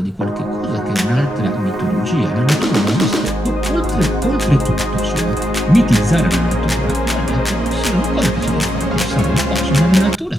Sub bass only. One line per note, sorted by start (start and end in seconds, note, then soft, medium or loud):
3.26 3.82 G#1 loud
3.84 4.20 G#1 medium
4.22 4.78 G#1 medium
4.79 5.35 G#1 loud
5.37 6.30 G#1 medium
6.32 6.88 A#1 loud
6.89 7.26 A#1 medium
7.28 7.83 A#1 loud
7.85 8.41 A#1 loud
8.42 8.89 A#1 medium
8.91 9.08 A#1 medium
9.10 9.17 A#1 loud
9.19 9.36 C#2 loud
9.38 9.93 C#2 loud
9.95 10.15 C#2 loud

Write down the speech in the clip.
di qualche cosa che è un'altra mitologia, la natura non esiste. Oltre, oltretutto, insomma, mitizzare la natura dovrebbe anche essere una cosa che ci deve far pensare un po'. Insomma, nella natura